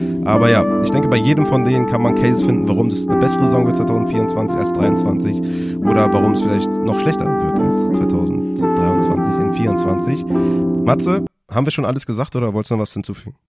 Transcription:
Already playing: tine electric piano F3 C4 D4 E4 G4
0.31 tine electric piano G3 B3 D4 E4, muted trumpet D5
0.36 tine electric piano A4
0.67 tine electric piano G3 B3 D4 E4
0.72 tine electric piano A4
0.88 muted trumpet A4
1.38 muted trumpet G4
1.72 muted trumpet A4
2.03 tine electric piano G3 B3 D4 E4, muted trumpet A4
2.08 tine electric piano G4
2.38 tine electric piano F#3 C#4 D#4 F4
2.43 tine electric piano G#4
3.09 tine electric piano F3 C4 D4 E4, muted trumpet G4
3.14 tine electric piano G4
3.40 tine electric piano F3 C4 D4 E5
3.45 tine electric piano G4
3.64 muted trumpet F4
4.13 muted trumpet A4
4.48 muted trumpet F4
4.79 tine electric piano F3 C4 D4 E4, muted trumpet A4
4.84 tine electric piano A4
5.82 tine electric piano G3 B3 D4 E4, muted trumpet G4
5.87 tine electric piano A4
6.16 tine electric piano G3 B3 D4 E4
6.21 tine electric piano A4
6.41 muted trumpet A4
6.90 muted trumpet G4
7.25 muted trumpet G4
7.54 tine electric piano G3 B3 D4 E4
7.59 tine electric piano A4, muted trumpet A4
7.89 tine electric piano F#3 C#4 D#4 F4
7.94 tine electric piano G#4
8.58 tine electric piano F3 C4 D4 E4
8.63 tine electric piano G4, muted trumpet A4
8.93 tine electric piano E3 C4 D4 E4
8.98 tine electric piano F3 G4
9.16 muted trumpet G4
9.66 muted trumpet F4
10.30 tine electric piano F3 C4 D4 E4
10.35 tine electric piano G4

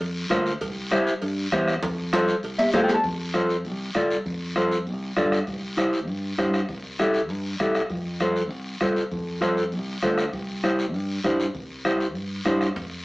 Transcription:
0.00 fingered electric bass F2, cowbell, long guiro
0.30 fingered electric bass D2, clean electric guitar F4 A#4 C5, bombo low, bombo rim, high conga, low conga, short guiro
0.46 short guiro
0.61 fingered electric bass C2, bombo low, cowbell, high conga, long guiro
0.91 clean electric guitar E4 G4 C5, bombo rim, high conga, short guiro
1.07 short guiro
1.22 fingered electric bass G2, cowbell, high conga, long guiro
1.52 fingered electric bass E2, clean electric guitar E4 G4 C5, bombo low, bombo rim, high conga, short guiro
1.68 bombo rim, short guiro
1.82 fingered electric bass F2, bombo low, cowbell, high conga, high timbale, long guiro
2.13 clean electric guitar F4 A4 C5, bombo rim, high conga, high timbale, short guiro
2.28 short guiro
2.43 fingered electric bass C2, cowbell, high conga, long guiro
2.58 clean electric guitar E5, low timbale
2.73 fingered electric bass A2, clean electric guitar F4 A4 C5 F5, bombo low, bombo rim, high conga, low conga, low timbale, short guiro
2.84 clean electric guitar G5
2.88 low timbale, short guiro
2.94 clean electric guitar A5
3.04 fingered electric bass F2, bombo low, high conga, long guiro
3.34 clean electric guitar F4 A4 C5, bombo rim, high conga, short guiro
3.49 short guiro
3.65 fingered electric bass C2, high conga, long guiro
3.95 fingered electric bass C2, clean electric guitar F4 A4 D5, bombo low, bombo rim, high conga, short guiro
4.11 short guiro
4.26 fingered electric bass F2, bombo low, high conga, long guiro
4.56 clean electric guitar F4 A4 C5, bombo rim, high conga, short guiro
4.72 short guiro
4.87 fingered electric bass C2, high conga, long guiro
5.17 fingered electric bass G2, clean electric guitar F4 A4 D5, bombo low, bombo rim, high conga, short guiro
5.32 bombo rim, short guiro
5.47 fingered electric bass C2, bombo low, high conga, long guiro
5.77 clean electric guitar E4 G4 C5, bombo rim, high conga, short guiro
5.93 short guiro
6.08 fingered electric bass G2, high conga, long guiro
6.38 fingered electric bass G2, clean electric guitar E4 G4 C5, bombo low, bombo rim, high conga, short guiro
6.53 bombo rim, short guiro
6.69 fingered electric bass C2, bombo low, long guiro
6.99 clean electric guitar E4 G4 A4, bombo rim, high conga, short guiro
7.14 short guiro
7.29 fingered electric bass G2, high conga, long guiro
7.59 fingered electric bass C2, clean electric guitar E4 G4 A4, bombo low, bombo rim, high conga, short guiro
7.74 bombo rim, short guiro
7.90 fingered electric bass F2, bombo low, high conga, long guiro
8.20 clean electric guitar F4 A4 C5, bombo rim, high conga, short guiro
8.36 short guiro
8.51 fingered electric bass C2, high conga, long guiro
8.81 fingered electric bass C2, clean electric guitar F4 A4 C5, bombo low, bombo rim, high conga, short guiro
8.96 short guiro
9.11 fingered electric bass F2, bombo low, high conga, long guiro
9.41 clean electric guitar F4 A4 C5, bombo rim, high conga, short guiro
9.57 short guiro
9.72 fingered electric bass C2, high conga, long guiro
10.02 fingered electric bass D2, clean electric guitar F4 A4 C5, bombo low, bombo rim, high conga, short guiro
10.18 bombo rim, short guiro
10.33 fingered electric bass C2, bombo low, high conga, long guiro
10.64 clean electric guitar E4 G4 C5, bombo rim, high conga, short guiro
10.79 short guiro
10.94 fingered electric bass G2, high conga, long guiro
11.24 fingered electric bass G2, clean electric guitar E4 G4 C5, bombo low, bombo rim, high conga, short guiro
11.40 short guiro
11.55 fingered electric bass C2, bombo low, high conga, long guiro
11.85 clean electric guitar E4 G4 C5, bombo rim, high conga, short guiro
12.00 short guiro
12.15 fingered electric bass G2, high conga, long guiro
12.45 fingered electric bass G2, clean electric guitar E4 G4 C5, bombo low, bombo rim, high conga, short guiro
12.61 bombo rim, short guiro
12.76 fingered electric bass F2, bombo low, high timbale, long guiro

